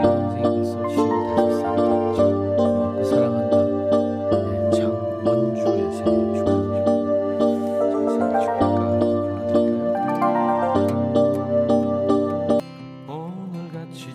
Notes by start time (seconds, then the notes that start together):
Already playing: G5
0.03 G2 A#3 D4 F4 D5
0.44 A#3 D4 F4 D5
0.84 C6
0.97 A#3 D4 F4 A4
1.11 A#5
1.37 A#3 D4 F4 D5 G5
1.64 F5
1.77 A#3 D4 F4 D5
1.91 D5
2.18 G2 A#3 D4 G4 D5
2.58 A#3 D4 G4 C5
2.65 D5
3.11 A#3 D4 G4 D5
3.51 A#3 D4 G4 D5
3.92 A#3 D4 G4 D5
4.31 G2 A3 E4 F4 D5
4.72 A3 E4 F4 D5
5.25 A3 E4 F4 D5
5.66 A3 E4 F4 G4
6.06 A3 E4 F4 D5
6.46 G2 A#3 D4 G4 D5
6.86 A#3 D4 G4 D5
7.40 A#3 D4 G4 D5
7.81 A#4 E5
7.94 A4 D5
8.07 A#4 E5
8.21 C5 F5
8.34 D5 G5
8.48 F5 A#5
8.60 G2 A#3 D4 F4 D5
9.01 A#3 D4 F4 D5
9.54 A#3 D4 F4 D5
9.95 G5
10.08 A5 D6
10.21 F5 G5 C6
10.35 F5 A#5
10.48 D5 G5
10.62 C5 F5
10.75 G2 A#3 D4 G4 D5
11.15 A#3 D4 G4 D5
11.69 A#3 D4 G4 D5
12.09 A#3 D4 G4 D5
12.49 A#3 D4 G4 D5